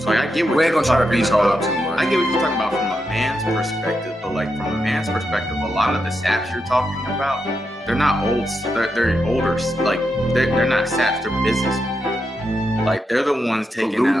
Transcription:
Already playing: violin section C5
0.06 viola section G3 E4, violin section G4 C5
0.46 viola section G3 E4, violin section G4 C5
0.83 double bass section E1, cello section E2
1.21 viola section G3 E4, violin section G4 C5
1.60 viola section G3 E4, violin section G4 C5 A5
1.80 violin section G5
1.97 double bass section C2, cello section C3, violin section C6
2.33 viola section E3 E4, violin section G4 C5 A5
2.53 violin section G5
2.72 viola section E3 E4, violin section G4 C5 F#5
2.91 violin section E5
3.08 double bass section A1, cello section A2, violin section A5
3.46 viola section E3 E4, violin section A4 C5 F#5
3.86 viola section E3 E4, violin section A4 C5 E5
4.24 cello section D2, double bass section D2, violin section F#5
4.64 cello section A2, viola section F#3 D4, violin section A4 D5
5.06 cello section F#2, viola section F#3 D4, violin section A4 D5
5.27 cello section E2
5.46 cello section D2, double bass section D2
5.66 cello section C2
5.85 cello section F#2, viola section F#3 D4, violin section A4 D5
6.28 viola section F#3 D4, violin section A4 D5 A5
6.48 cello section E2, violin section G5
6.68 double bass section G1, cello section G2, violin section B5
7.07 viola section G3 D4, violin section G4 D5 G5
7.28 violin section F#5
7.46 viola section G3 D4, violin section G4 D5 E5
7.67 violin section D5
7.85 double bass section G1, cello section G2, violin section G5
8.24 viola section G3 D4, violin section G4 D5
8.45 violin section F#5
8.64 viola section G3 D4, violin section G4 D5 E5
8.84 violin section D5
9.01 double bass section E1, cello section E2, violin section C5
9.38 viola section C4 E4, violin section G4 C5
9.78 viola section C4 E4, violin section G4 C5
10.15 double bass section E1, cello section E2
10.52 viola section C4 E4, violin section G4 C5
10.90 viola section C4 E4, violin section G4 C5 A5
11.10 violin section G5
11.27 double bass section C2, cello section C3, violin section C6
11.64 viola section C4 E4, violin section G4 B4 A5
11.85 violin section G5
12.04 viola section C4 E4, violin section G4 B4 F#5
12.22 violin section E5
12.40 double bass section A1, cello section A2, violin section A5
12.78 viola section C4 E4, violin section A4 F#5

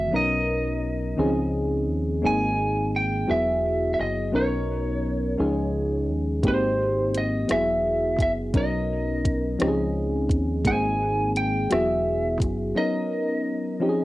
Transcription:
Already playing: fm electric piano D#3 E3 G#3 B3 F#4, lead electric guitar E5
0.11 fingered electric bass B1, fm electric piano F#3 B3 C#4 D#4 A#4
0.16 lead electric guitar D#5
1.17 fingered electric bass C#2, fm electric piano D#3 C4 C#4 D#4 G#4
1.23 fm electric piano F3
1.90 fingered electric bass D#2
2.22 fingered electric bass G#1, fm electric piano G#3 A#3 C4 D#4 G#4
2.26 lead electric guitar G#5
2.96 lead electric guitar G5
3.27 fingered electric bass E1, fm electric piano F#3 B3 E4 F#4 G#4, lead electric guitar E5
3.94 lead electric guitar E5
4.00 fingered electric bass F#1, lead electric guitar D#5
4.32 fingered electric bass B1, fm electric piano F#3 B3 C#4 D#4 A#4, lead electric guitar C#5
5.38 fingered electric bass C#2, fm electric piano F3 G#3 C#4 D#4 G#4
6.10 fingered electric bass D#2
6.43 fingered electric bass G#1, fm electric piano G#3 A#3 C4 D#4 G4, kick, closed hi-hat
6.48 lead electric guitar C5
7.15 lead electric guitar D#5, closed hi-hat
7.48 fingered electric bass E1, fm electric piano F#3 B3 E4 F#4 G#4, cross-stick, closed hi-hat
7.52 lead electric guitar E5
8.19 fingered electric bass F#1, lead electric guitar E5, kick, closed hi-hat
8.53 fingered electric bass B1, fm electric piano F#3 B3 C#4 D#4 A#4, kick, closed hi-hat
8.57 lead electric guitar D#5
9.25 kick, closed hi-hat
9.59 fingered electric bass C#2, fm electric piano F3 C4 C#4 D#4 G4, cross-stick, closed hi-hat
9.68 fm electric piano G#4
10.29 fingered electric bass D#2, kick, closed hi-hat
10.65 fingered electric bass G#1, fm electric piano G#3 A#3 B3 D#4 G#4, lead electric guitar G#5, kick, closed hi-hat
10.73 fm electric piano C4
11.36 lead electric guitar G5, closed hi-hat
11.70 fingered electric bass E1, fm electric piano F#3 B3 E4 F#4 G#4, lead electric guitar E5, cross-stick, closed hi-hat
12.40 fingered electric bass F#1, kick, closed hi-hat
12.75 fm electric piano F#3 B3 C#4 D#4 A#4, lead electric guitar D#5
13.80 fm electric piano F3 C4 C#4 D#4 G4
13.89 fm electric piano G#4

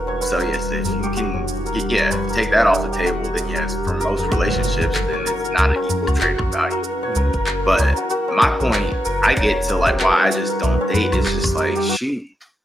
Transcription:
Already playing: sub bass E1, ambient pad G3 D4 E4, santur F#4 A#4, native american-style wooden flute B4
0.07 santur C#5, tabla na
0.21 santur B4, tabla na, cabasa
0.40 santur A#4, cabasa
0.53 native american-style wooden flute B4, cabasa
0.84 native american-style wooden flute G4, santur A#4, tabla ge, cabasa
0.92 native american-style wooden flute A#4
1.01 native american-style wooden flute G4, santur G4, cabasa
1.16 santur F#4, cabasa
1.34 santur C#5, tabla na, tabla ge
1.48 cabasa
1.66 santur A#4, tabla tin, cabasa
1.79 native american-style wooden flute G4, cabasa
1.98 santur C#5, cabasa
2.10 santur B4, tabla na, tabla tin, tabla ge, cabasa
2.29 santur A#4, cabasa
2.42 native american-style wooden flute B4, cabasa
2.61 tabla na
2.73 native american-style wooden flute G4, santur A#4, tabla na, cabasa
2.92 santur G4, cabasa
3.06 santur F#4, cabasa
3.24 santur C#5, tabla tin, cabasa
3.37 tabla tin, cabasa
3.56 santur A#4, cabasa
3.68 native american-style wooden flute G4, cabasa
3.86 tabla ge, cabasa
4.00 santur A#4, cabasa
4.18 santur A#4, tabla tin, tabla ge, cabasa
4.31 sub bass F#1, ambient pad C#4 E4 F#4, santur F#4, native american-style wooden flute B4, kick, impact, cabasa
4.49 santur C#5, tabla na, tabla tin
4.64 cabasa
4.81 santur A#4, kick, cabasa
4.94 native american-style wooden flute A#4, clap, cabasa
5.13 santur C#5, tabla tin
5.27 santur A#4, cabasa
5.45 santur A#4, cabasa
5.57 sub bass C#2, native american-style wooden flute A#4, cabasa
5.76 tabla na
5.90 santur A#4, tabla ge, cabasa
6.07 sub bass C#2, santur F#4, cabasa, low woodblock
6.20 sub bass F#1, native american-style wooden flute F#4, santur F#4, clap, cabasa
6.39 sub bass A#1, santur C#5, kick, tabla ge, low woodblock
6.52 cabasa
6.71 santur A#4, cabasa
6.83 native american-style wooden flute B4, cabasa
7.02 santur C#5, tabla na, tabla tin
7.15 sub bass C#2, santur A#4, cabasa
7.34 sub bass F#1, santur A#4, kick, cabasa
7.46 native american-style wooden flute A#4, clap, cabasa
7.66 tabla tin
7.79 sub bass C#2, santur A#4, tabla na, cabasa
7.97 santur F#4, cabasa
8.10 santur F#4, native american-style wooden flute A#4, cabasa
8.28 santur C#5, tabla na
8.42 kick, cabasa, low woodblock
8.60 sub bass A#1, santur A#4, tabla na, cabasa
8.73 sub bass F#1, native american-style wooden flute B4, clap, cabasa
8.92 santur C#5, kick
9.05 sub bass F#1, santur A#4, cabasa
9.23 santur A#4, cabasa
9.36 sub bass E1, ambient pad G3 D4, native american-style wooden flute C#5, kick, cabasa
9.55 tabla na, tabla tin
9.68 santur A#4, cabasa
9.86 santur G4, kick, cabasa
10.00 santur F#4, native american-style wooden flute B4, clap, cabasa
10.17 santur C#5, tabla tin
10.32 cabasa
10.49 santur A#4, cabasa
10.62 sub bass B1, native american-style wooden flute B4, cabasa
10.81 santur C#5, tabla na
10.94 santur B4, tabla ge, cabasa
11.12 sub bass B1, santur A#4, cabasa, low woodblock
11.26 sub bass E1, native american-style wooden flute G4, clap, cabasa
11.43 sub bass G1, kick, tabla ge, low woodblock
11.58 santur A#4, cabasa
11.76 santur G4, cabasa
11.89 santur F#4, native american-style wooden flute B4, cabasa

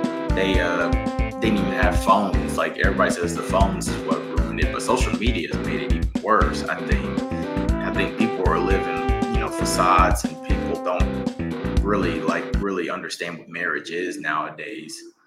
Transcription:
Already playing: trombone E4
0.03 overdriven electric guitar C4 G4 B4, snare
0.17 closed hi-hat
0.29 slap bass A1, trombone D4, kick, open hi-hat
0.42 closed hi-hat
0.54 slap bass A2, overdriven electric guitar C4 G4 C5, kick, closed hi-hat
0.67 overdriven electric guitar C4 G4 B4, closed hi-hat
0.79 trombone C4, muted slap bass stroke, snare, closed hi-hat
0.93 slap bass A2, kick, closed hi-hat
1.06 snare
1.18 slap bass A2, kick, closed hi-hat
1.31 trombone C4, closed hi-hat
1.43 slap bass A#1, overdriven electric guitar C4 G4 B4, closed hi-hat
1.56 slap bass A1, overdriven electric guitar C4 G4 B4, closed hi-hat
1.70 closed hi-hat
1.83 slap bass E2, kick, closed hi-hat
1.95 kick, closed hi-hat
2.08 snare
2.21 closed hi-hat
2.33 slap bass D2, overdriven electric guitar C4 G4 B4, kick, open hi-hat
2.46 closed hi-hat
2.58 closed hi-hat
2.84 slap bass C2, overdriven electric guitar C4 G4 B4, kick, closed hi-hat
2.97 closed hi-hat
3.10 muted slap bass stroke, snare
3.22 slap bass E2, closed hi-hat
3.35 overdriven electric guitar C4 G4 B4, closed hi-hat
3.48 slap bass A#1, snare, closed hi-hat
3.60 slap bass A1, kick, closed hi-hat
3.73 closed hi-hat
3.87 slap bass A1, overdriven electric guitar C4 G4 B4, closed hi-hat
3.98 closed hi-hat
4.11 overdriven electric guitar C4 G4 B4, snare
4.24 closed hi-hat
4.36 slap bass A1, kick, open hi-hat
4.49 closed hi-hat
4.62 slap bass A2, overdriven electric guitar C4 G4 C5, kick, closed hi-hat
4.76 overdriven electric guitar C4 G4 B4
4.88 muted slap bass stroke, snare, closed hi-hat
5.00 slap bass A2, kick, closed hi-hat
5.13 snare
5.26 slap bass A2, kick, closed hi-hat
5.38 closed hi-hat
5.51 slap bass A#1, overdriven electric guitar C4 G4 B4, snare, closed hi-hat
5.64 slap bass A1, overdriven electric guitar C4 G4 B4, closed hi-hat
5.77 closed hi-hat
5.90 slap bass E2, kick, closed hi-hat
6.02 kick, closed hi-hat
6.15 snare
6.28 closed hi-hat
6.40 slap bass D2, overdriven electric guitar C4 G4 B4, kick, open hi-hat
6.53 closed hi-hat
6.66 closed hi-hat
6.78 overdriven electric guitar C4 G4 B4, closed hi-hat
6.92 slap bass C2, kick, closed hi-hat
7.04 overdriven electric guitar C4 G4 B4, closed hi-hat
7.17 trombone C4, muted slap bass stroke, snare
7.30 slap bass E2, closed hi-hat
7.42 overdriven electric guitar C4 G4 B4, trombone D4, closed hi-hat
7.56 slap bass A#1, snare, closed hi-hat
7.69 slap bass A1, trombone E4, kick, closed hi-hat
7.81 closed hi-hat
7.93 slap bass A1, overdriven electric guitar C4 G4 B4, trombone E4, closed hi-hat
8.07 closed hi-hat
8.18 overdriven electric guitar C4 G4 B4, trombone G4, snare
8.33 closed hi-hat
8.39 trombone A4
8.45 slap bass A1, trombone G4, kick, open hi-hat
8.57 closed hi-hat
8.70 slap bass A2, overdriven electric guitar C4 G4 C5, kick, closed hi-hat
8.83 overdriven electric guitar C4 G4 B4, closed hi-hat
8.97 muted slap bass stroke, snare, closed hi-hat
9.08 slap bass A2, kick, closed hi-hat
9.22 snare
9.34 slap bass A2, kick, closed hi-hat
9.47 trombone E4, closed hi-hat
9.59 slap bass A#1, overdriven electric guitar C4 G4 B4, snare, closed hi-hat
9.72 slap bass A1, overdriven electric guitar C4 G4 B4, closed hi-hat
9.86 closed hi-hat
9.98 slap bass E2, trombone D4, kick, closed hi-hat
10.11 kick, closed hi-hat
10.24 trombone C4, snare
10.37 closed hi-hat
10.49 slap bass D2, overdriven electric guitar C4 G4 B4, kick, open hi-hat
10.62 closed hi-hat
10.75 closed hi-hat
10.87 closed hi-hat
11.00 slap bass C2, overdriven electric guitar C4 G4 B4, kick, closed hi-hat
11.14 closed hi-hat
11.26 snare
11.39 slap bass E2
11.51 overdriven electric guitar C4 G4 B4, closed hi-hat
11.64 slap bass A#1, closed hi-hat
11.77 slap bass A1, kick, closed hi-hat
12.02 slap bass A1, overdriven electric guitar C4 G4 B4, closed hi-hat
12.15 closed hi-hat
12.27 overdriven electric guitar C4 G4 B4, snare
12.41 closed hi-hat
12.53 slap bass A1, kick, open hi-hat

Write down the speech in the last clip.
They, uh, didn't even have phones. Like, everybody says the phones is what ruined it, but social media has made it even worse, I think. Mhm. I think people are living, you know, facades and people don't really like really understand what marriage is nowadays